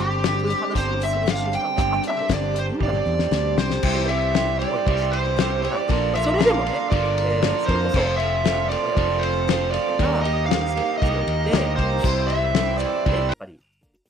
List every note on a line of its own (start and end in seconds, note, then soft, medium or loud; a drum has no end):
0.00 0.53 G1 loud
0.00 0.72 G2 medium
0.00 0.72 D3 medium
0.00 0.11 G3 medium
0.00 0.74 G3 medium
0.00 0.11 C4 medium
0.00 0.74 C4 medium
0.00 3.80 C4 medium
0.00 0.11 D4 medium
0.00 0.75 D4 medium
0.00 3.80 D4 medium
0.00 0.72 G4 medium
0.00 0.75 G4 medium
0.00 3.80 G4 medium
0.00 3.80 C5 medium
0.11 0.23 G3 soft
0.11 0.23 C4 medium
0.11 0.23 D4 medium
0.11 0.23 G4 medium
0.23 0.49 G2 medium
0.23 0.49 D3 medium
0.23 0.47 G3 medium
0.23 0.48 C4 medium
0.23 0.49 D4 medium
0.23 0.50 G4 medium
0.23 snare medium
0.23 closed hi-hat medium
0.48 0.88 G3 medium
0.48 0.88 C4 medium
0.48 0.87 D4 medium
0.48 0.86 G4 medium
0.48 closed hi-hat medium
0.73 1.56 G1 medium
0.73 1.75 G2 medium
0.73 1.76 D3 medium
0.73 1.77 G3 medium
0.73 1.78 C4 medium
0.73 1.77 D4 medium
0.73 1.78 G4 medium
0.73 kick medium
0.73 closed hi-hat medium
0.78 1.03 C5 medium
0.87 1.00 G3 soft
0.87 1.01 C4 soft
0.87 1.01 D4 medium
0.87 1.01 G4 medium
1.01 1.14 G3 soft
1.01 1.14 C4 medium
1.01 1.12 D4 soft
1.01 1.12 G4 medium
1.01 1.29 E5 medium
1.01 closed hi-hat medium
1.13 1.25 G3 soft
1.13 1.26 C4 soft
1.13 1.25 D4 medium
1.13 1.26 G4 medium
1.26 1.52 G2 medium
1.26 1.52 D3 medium
1.26 1.51 G3 medium
1.26 1.51 C4 medium
1.26 1.52 D4 medium
1.26 1.52 G4 medium
1.26 snare loud
1.26 closed hi-hat medium
1.30 1.53 F5 loud
1.52 1.76 G3 medium
1.52 1.76 C4 medium
1.52 1.77 D4 medium
1.52 1.77 G4 medium
1.52 2.02 G5 loud
1.52 closed hi-hat medium
1.77 1.98 G1 medium
1.77 2.03 G2 medium
1.77 2.03 D3 medium
1.77 2.02 G3 medium
1.77 2.03 C4 medium
1.77 2.04 D4 medium
1.77 2.04 G4 medium
1.77 kick loud
1.77 closed hi-hat loud
2.03 2.16 G3 medium
2.03 2.17 C4 medium
2.03 2.16 D4 medium
2.03 2.16 G4 medium
2.03 closed hi-hat medium
2.08 2.30 E5 loud
2.17 2.28 G3 medium
2.17 2.29 C4 medium
2.17 2.29 D4 medium
2.17 2.29 G4 medium
2.29 2.69 G1 loud
2.29 2.55 G2 medium
2.29 2.55 D3 medium
2.29 2.53 G3 medium
2.29 2.53 C4 medium
2.29 2.54 D4 medium
2.29 2.54 G4 medium
2.29 kick medium
2.29 snare loud
2.29 closed hi-hat medium
2.33 2.58 D5 loud
2.54 2.93 G3 medium
2.54 2.92 C4 medium
2.54 2.92 D4 medium
2.54 2.91 G4 medium
2.54 closed hi-hat medium
2.59 2.65 C5 medium
2.79 3.01 G1 medium
2.79 3.81 G2 medium
2.79 3.81 D3 medium
2.79 3.82 G3 medium
2.79 3.82 C4 medium
2.79 3.82 D4 medium
2.79 3.82 G4 medium
2.79 kick medium
2.79 high tom medium
2.83 3.55 D5 medium
2.93 3.04 G3 soft
2.93 3.05 C4 soft
2.93 3.06 D4 medium
2.93 3.05 G4 medium
2.93 high tom medium
3.05 3.29 E2 medium
3.05 3.19 G3 medium
3.05 3.18 C4 medium
3.05 3.17 D4 medium
3.05 3.17 G4 medium
3.18 3.30 G3 soft
3.18 3.30 C4 soft
3.18 3.31 D4 soft
3.18 3.31 G4 medium
3.18 snare medium
3.31 3.55 D2 medium
3.31 3.57 G2 medium
3.31 3.57 D3 medium
3.31 3.56 G3 medium
3.31 3.57 C4 medium
3.31 3.57 D4 medium
3.31 3.57 G4 medium
3.31 snare medium
3.57 3.81 C2 medium
3.57 3.82 G3 medium
3.57 3.83 C4 medium
3.57 3.84 D4 medium
3.57 3.83 G4 medium
3.57 4.06 C5 loud
3.57 snare loud
3.70 snare medium
3.83 4.64 C2 medium
3.83 4.09 C3 medium
3.83 4.33 E3 medium
3.83 4.07 G3 medium
3.83 5.86 C4 medium
3.83 4.08 C4 medium
3.83 5.87 E4 medium
3.83 4.08 E4 medium
3.83 4.31 E4 medium
3.83 5.86 G4 medium
3.83 4.31 G4 medium
3.83 4.09 G4 medium
3.83 5.87 C5 medium
3.83 4.31 C5 medium
3.83 kick loud
3.83 crash loud
4.08 4.34 G3 medium
4.08 4.34 C4 medium
4.08 4.34 E4 medium
4.08 4.34 G4 medium
4.08 4.56 E5 loud
4.08 ride medium
4.12 4.34 G3 medium
4.34 4.60 C3 medium
4.34 4.86 E3 medium
4.34 4.58 G3 medium
4.34 4.59 C4 medium
4.34 4.82 E4 medium
4.34 4.60 E4 medium
4.34 4.82 G4 medium
4.34 4.60 G4 medium
4.34 4.82 C5 medium
4.34 snare loud
4.34 ride medium
4.59 4.73 G3 medium
4.59 4.73 C4 medium
4.59 4.73 E4 medium
4.59 4.71 G4 medium
4.59 5.13 D5 medium
4.59 ride medium
4.73 4.99 C4 soft
4.73 4.99 E4 soft
4.73 4.98 G4 soft
4.86 5.67 C2 medium
4.86 5.64 C3 medium
4.86 5.37 E3 medium
4.86 5.37 G3 loud
4.86 5.39 C4 loud
4.86 5.33 E4 medium
4.86 5.33 G4 medium
4.86 5.39 G4 loud
4.86 5.33 C5 medium
4.86 kick medium
4.86 ride loud
4.99 5.25 C4 soft
4.99 5.25 E4 medium
4.99 5.24 G4 medium
5.11 5.64 C5 loud
5.11 ride medium
5.25 5.36 C4 soft
5.25 5.36 E4 medium
5.25 5.37 G4 medium
5.36 5.62 C3 medium
5.36 5.88 E3 medium
5.36 5.62 G3 medium
5.36 5.63 C4 medium
5.36 5.63 E4 medium
5.36 5.84 E4 medium
5.36 5.63 G4 medium
5.36 5.84 G4 medium
5.36 5.84 C5 medium
5.36 snare loud
5.36 ride medium
5.62 5.76 G3 medium
5.62 5.77 C4 medium
5.62 5.76 E4 medium
5.62 5.75 G4 medium
5.62 6.15 D5 loud
5.62 ride medium
5.76 5.88 C4 soft
5.76 5.88 E4 soft
5.76 5.89 G4 medium
5.87 6.69 A#1 medium
5.87 6.14 A#2 medium
5.87 6.14 D3 medium
5.87 6.12 F3 medium
5.87 7.91 A#3 medium
5.87 6.13 A#3 medium
5.87 7.90 D4 medium
5.87 6.14 D4 medium
5.87 7.91 F4 medium
5.87 6.35 F4 medium
5.87 6.13 F4 medium
5.87 7.91 A#4 medium
5.87 6.35 A#4 medium
5.87 6.14 A#4 medium
5.87 6.35 D5 medium
5.87 kick loud
5.87 ride loud
6.13 6.40 F3 medium
6.13 6.40 A#3 medium
6.13 6.40 D4 medium
6.13 6.42 F4 medium
6.13 6.40 A#4 medium
6.13 6.39 E5 loud
6.13 ride medium
6.39 6.66 A#2 medium
6.39 6.66 D3 medium
6.39 6.66 F3 medium
6.39 6.66 A#3 medium
6.39 6.66 D4 medium
6.39 6.86 F4 medium
6.39 6.64 F4 medium
6.39 6.86 A#4 medium
6.39 6.66 A#4 medium
6.39 6.86 D5 medium
6.39 6.89 F5 loud
6.39 snare loud
6.39 ride loud
6.64 6.79 F3 medium
6.64 6.79 A#3 medium
6.64 6.78 D4 medium
6.64 6.91 F4 medium
6.64 ride medium
6.69 6.77 A#4 medium
6.79 7.05 F3 soft
6.79 7.05 A#3 soft
6.79 7.04 D4 soft
6.79 7.03 A#4 soft
6.90 7.52 G1 loud
6.90 7.68 A#2 loud
6.90 7.40 D3 loud
6.90 7.42 A#3 medium
6.90 7.42 D4 medium
6.90 7.38 F4 medium
6.90 7.43 F4 medium
6.90 7.38 A#4 medium
6.90 7.70 D5 loud
6.90 7.38 D5 medium
6.90 kick loud
6.90 ride loud
7.04 7.30 F3 soft
7.04 7.30 A#3 soft
7.04 7.29 D4 medium
7.04 7.29 A#4 medium
7.18 ride medium
7.30 7.41 F3 soft
7.30 7.42 A#3 soft
7.30 7.42 D4 medium
7.30 7.42 A#4 medium
7.42 7.68 A#2 medium
7.42 7.68 D3 medium
7.42 7.66 F3 medium
7.42 7.67 A#3 medium
7.42 7.68 D4 medium
7.42 7.88 F4 medium
7.42 7.65 F4 medium
7.42 7.89 A#4 medium
7.42 7.68 A#4 medium
7.42 7.89 D5 medium
7.42 snare medium
7.42 ride medium
7.65 7.88 F2 medium
7.65 7.80 F3 medium
7.65 7.81 A#3 medium
7.65 7.80 D4 medium
7.65 7.91 F4 medium
7.65 7.80 A#4 medium
7.65 8.14 C5 loud
7.65 kick medium
7.65 ride medium
7.81 7.93 F3 soft
7.81 7.95 A#3 medium
7.81 7.94 D4 medium
7.81 7.94 A#4 medium
7.93 8.74 F1 medium
7.93 8.44 F2 medium
7.93 8.45 C3 medium
7.93 8.19 F3 medium
7.93 9.97 A3 medium
7.93 8.20 A3 loud
7.93 9.97 C4 medium
7.93 8.20 C4 medium
7.93 8.40 F4 medium
7.93 9.97 F4 medium
7.93 8.20 F4 medium
7.93 8.40 A4 medium
7.93 9.97 A4 medium
7.93 8.20 A4 medium
7.93 8.40 C5 medium
7.93 kick loud
7.93 crash loud
8.16 8.43 F3 medium
8.16 8.68 E5 loud
8.16 ride medium
8.21 8.43 A3 medium
8.21 8.44 C4 medium
8.21 8.44 F4 medium
8.21 8.45 A4 medium
8.44 8.69 F3 medium
8.44 8.71 A3 medium
8.44 8.70 C4 medium
8.44 8.91 F4 medium
8.44 8.71 F4 medium
8.44 8.91 A4 medium
8.44 8.71 A4 medium
8.44 8.91 C5 medium
8.44 snare loud
8.44 ride medium
8.69 8.83 F3 medium
8.69 8.96 A3 medium
8.69 8.84 C4 medium
8.69 8.84 F4 medium
8.69 8.83 A4 medium
8.69 9.22 D5 loud
8.69 ride medium
8.84 9.10 C4 soft
8.84 9.10 F4 soft
8.84 9.09 A4 medium
8.95 9.77 F1 loud
8.95 9.73 F2 medium
8.95 9.73 C3 medium
8.95 9.46 F3 loud
8.95 9.47 A3 loud
8.95 9.48 C4 loud
8.95 9.42 F4 medium
8.95 9.48 F4 loud
8.95 9.42 A4 medium
8.95 9.42 C5 medium
8.95 kick loud
8.95 ride loud
9.10 9.35 C4 medium
9.10 9.35 F4 medium
9.10 9.33 A4 medium
9.19 9.73 C5 loud
9.23 ride medium
9.35 9.47 C4 soft
9.35 9.47 F4 medium
9.35 9.47 A4 medium
9.47 9.73 F3 medium
9.47 9.73 A3 medium
9.47 9.73 C4 medium
9.47 9.94 F4 medium
9.47 9.73 F4 medium
9.47 9.94 A4 medium
9.47 9.74 A4 medium
9.47 9.93 C5 medium
9.47 snare loud
9.47 ride loud
9.70 9.97 A3 medium
9.70 10.21 D5 loud
9.70 ride medium
9.74 9.86 F3 medium
9.74 9.87 C4 medium
9.74 9.87 F4 medium
9.74 9.86 A4 medium
9.88 9.99 C4 soft
9.88 10.00 F4 medium
9.88 9.99 A4 medium
9.99 10.79 D#2 medium
9.99 10.24 D#3 medium
9.99 10.23 G3 medium
9.99 10.24 A#3 medium
9.99 12.02 A#3 medium
9.99 10.45 D#4 medium
9.99 12.02 D#4 medium
9.99 10.24 D#4 medium
9.99 10.45 G4 medium
9.99 10.25 G4 medium
9.99 12.02 G4 medium
9.99 10.45 A#4 medium
9.99 12.03 A#4 medium
9.99 kick loud
9.99 ride loud
10.21 10.49 G3 medium
10.21 10.50 A#3 medium
10.21 10.46 D#5 loud
10.21 ride medium
10.26 10.50 D#4 medium
10.26 10.51 G4 medium
10.46 10.96 D#4 medium
10.46 10.95 F5 loud
10.50 10.76 D#3 medium
10.50 10.74 G3 medium
10.50 10.75 A#3 medium
10.50 10.76 D#4 medium
10.50 10.96 G4 medium
10.50 10.76 G4 medium
10.50 10.97 C5 medium
10.50 snare loud
10.50 ride medium
10.75 10.88 G3 medium
10.75 10.88 A#3 medium
10.75 10.88 D#4 medium
10.75 10.87 G4 medium
10.75 ride medium
10.88 11.15 A#3 soft
10.88 11.14 D#4 soft
10.88 11.13 G4 medium
10.97 11.48 G4 medium
10.97 11.72 D#5 medium
11.01 11.22 C2 loud
11.01 11.51 D#3 medium
11.01 11.52 A#3 loud
11.01 11.48 D#4 medium
11.01 11.52 D#4 medium
11.01 11.53 G4 loud
11.01 11.48 A#4 medium
11.01 kick medium
11.01 ride loud
11.14 11.39 A#3 medium
11.14 11.39 D#4 soft
11.14 11.38 G4 medium
11.27 11.50 D#2 medium
11.27 ride medium
11.39 11.51 A#3 soft
11.39 11.51 D#4 medium
11.39 11.52 G4 medium
11.51 11.76 D2 medium
11.51 11.77 D#3 medium
11.51 11.77 G3 medium
11.51 11.78 A#3 medium
11.51 11.98 D#4 medium
11.51 11.78 D#4 medium
11.51 11.98 G4 medium
11.51 11.78 G4 medium
11.51 11.98 C5 medium
11.51 snare medium
11.51 ride medium
11.76 12.01 C2 medium
11.76 11.91 G3 medium
11.76 11.91 A#3 medium
11.76 11.91 D#4 medium
11.76 12.29 C5 medium
11.76 kick medium
11.76 ride medium
11.80 11.90 G4 medium
11.91 12.04 A#3 soft
11.91 12.04 D#4 medium
11.91 12.04 G4 medium
12.04 12.84 C2 medium
12.04 12.29 C3 medium
12.04 12.54 E3 medium
12.04 12.29 G3 medium
12.04 13.34 C4 medium
12.04 12.29 C4 medium
12.04 12.50 E4 medium
12.04 13.34 E4 medium
12.04 12.30 E4 medium
12.04 13.34 G4 medium
12.04 12.50 G4 medium
12.04 12.30 G4 medium
12.04 12.50 C5 medium
12.04 13.34 C5 medium
12.04 kick loud
12.04 crash loud
12.27 12.55 G3 medium
12.27 12.55 C4 medium
12.27 12.77 E5 loud
12.27 ride medium
12.31 12.56 E4 medium
12.31 12.56 G4 medium
12.55 12.81 C3 medium
12.55 13.05 E3 medium
12.55 12.80 G3 medium
12.55 12.80 C4 medium
12.55 13.01 E4 medium
12.55 12.81 E4 medium
12.55 13.01 G4 medium
12.55 12.82 G4 medium
12.55 13.01 C5 medium
12.55 snare loud
12.55 ride medium
12.78 12.93 G3 medium
12.78 13.32 D5 medium
12.78 ride medium
12.82 12.94 C4 medium
12.82 12.94 E4 medium
12.82 12.93 G4 medium
12.94 13.20 C4 soft
12.94 13.20 E4 medium
12.94 13.18 G4 soft
13.06 13.34 C2 medium
13.06 13.34 C3 medium
13.06 13.34 E3 medium
13.06 13.34 G3 loud
13.06 13.34 C4 loud
13.06 13.34 E4 medium
13.06 13.34 G4 medium
13.06 13.34 A4 medium
13.06 kick medium
13.06 ride loud
13.20 13.34 C4 soft
13.20 13.34 E4 soft
13.20 13.34 G4 medium
13.29 13.34 C5 medium